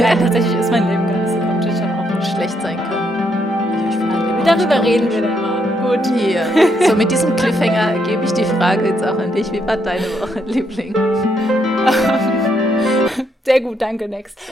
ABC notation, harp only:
X:1
M:4/4
L:1/16
Q:1/4=110
K:Am
V:1 name="Harp"
C z E F z G, G, z A, C A, z C A, z G, | z A, C z E G z G, G, z A, C z E G z | G, G, z A, C z E G z G, G, z A, C z E | F z G, G, z A, C z E F z G, G, z A, C |
z16 | G, z A, C z E G z G, G, z A, C z E G |]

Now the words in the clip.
Nein, tatsächlich ist mein Leben gar nicht so chaotisch. Ich habe auch Routinen. Schlecht sein können. Ja, ich finde dein Leben Darüber reden wir dann mal. Gut. Ja. So, mit diesem Cliffhanger gebe ich die Frage jetzt auch an dich. Wie war deine Woche, Liebling? sehr gut, danke, next.